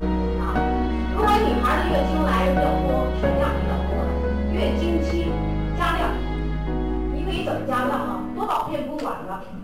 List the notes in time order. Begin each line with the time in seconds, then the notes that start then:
Already playing: B1 F#3 D#4 F#4 A#4 D#5 A#5
0.56 F#3 B3 D#4 F#4 A#4 F#5
0.90 A#3
1.22 B1 G#3 G#5
1.89 F#3 D#4 A#4
2.56 D#3 F#3 D#4 A#4 F#5
2.89 D#5
3.23 C#2 E3 E4 G#4 C#5
3.58 F#3
3.89 G#3 B3 E4 G#4 B4
4.23 G#3 B4
4.57 B3 E4 G#4 A#4 C#5
4.92 C#5
5.25 G#1 G#2 D#3 B3 D#4 F#4 G#4 B4
5.98 B3 D#4 F#4
6.66 B3 D#4 F#4
7.36 G#2 B3 D#4 G#4
7.70 B3
8.03 D#4
8.36 G#4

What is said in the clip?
啊，如果女孩的月经来的比较多，血量比较多的，月经期加量，你可以怎么加量啊？多宝片不管了，